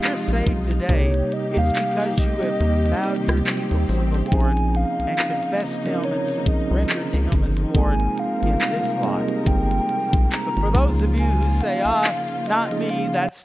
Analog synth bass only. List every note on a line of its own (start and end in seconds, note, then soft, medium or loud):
0.28 0.42 A#1 medium
0.47 0.80 B1 medium
0.89 1.23 C2 loud
1.57 1.71 D#2 medium
2.60 2.94 D#2 loud
3.28 3.42 C#2 medium
3.71 3.85 D#2 medium
3.89 4.23 A1 loud
4.32 4.85 A#1 loud
4.99 5.07 C2 soft
6.46 6.56 C2 soft
6.71 6.85 C2 medium
7.14 7.28 C#2 medium
7.32 7.66 G1 medium
7.75 8.08 G#1 loud
8.42 8.57 G#1 medium
9.47 9.80 G1 medium
10.13 10.28 A#1 medium
10.57 10.76 G#1 medium
10.75 11.61 C#2 loud
11.85 11.92 C2 soft